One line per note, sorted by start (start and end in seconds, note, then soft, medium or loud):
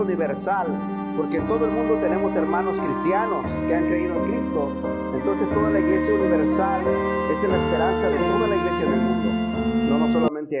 0.00 1.41 A#1 soft
0.00 0.61 G3 soft
0.00 0.66 G3 medium
0.00 0.62 D4 soft
0.00 0.62 G4 soft
0.00 3.40 G4 soft
0.65 1.35 G3 soft
0.65 1.39 D4 medium
0.65 1.35 D4 soft
0.65 1.36 G4 soft
1.37 2.06 C2 soft
1.37 2.44 D#4 medium
2.08 2.73 G3 soft
2.08 2.73 D#4 soft
2.08 2.74 G4 soft
2.43 2.79 G4 medium
2.77 3.41 G3 soft
2.77 3.41 D#4 soft
2.77 3.45 F4 medium
2.77 3.41 G4 soft
3.44 4.12 D#2 medium
3.44 4.14 D#4 medium
3.44 5.47 C5 medium
4.15 4.79 G3 soft
4.15 4.81 C4 medium
4.15 4.79 D#4 soft
4.15 4.79 C5 soft
4.83 5.47 G3 soft
4.83 5.47 D#4 soft
4.83 5.47 C5 medium
5.16 5.52 D4 medium
5.50 6.16 D#2 medium
5.50 6.53 D#4 medium
5.50 6.79 C5 medium
6.19 6.81 G3 soft
6.19 6.80 D#4 soft
6.19 6.81 C5 medium
6.51 6.84 F4 medium
6.82 7.47 G3 medium
6.82 7.47 D#4 medium
6.82 7.48 G4 loud
6.82 7.52 C5 medium
6.86 7.47 C5 medium
7.49 8.16 D#2 medium
7.49 8.19 A4 loud
7.49 8.17 F5 medium
8.17 8.82 F3 soft
8.17 8.87 F4 medium
8.17 8.82 F4 soft
8.17 8.82 C5 medium
8.17 8.84 F5 medium
8.85 9.49 F3 soft
8.85 9.53 A3 medium
8.85 9.50 F4 soft
8.85 9.50 C5 medium
8.85 9.52 F5 medium
9.53 10.22 D2 medium
9.53 10.28 A#3 loud
9.53 10.28 F5 medium
10.23 10.28 F3 soft
10.23 10.28 F4 soft
10.23 10.28 A#4 soft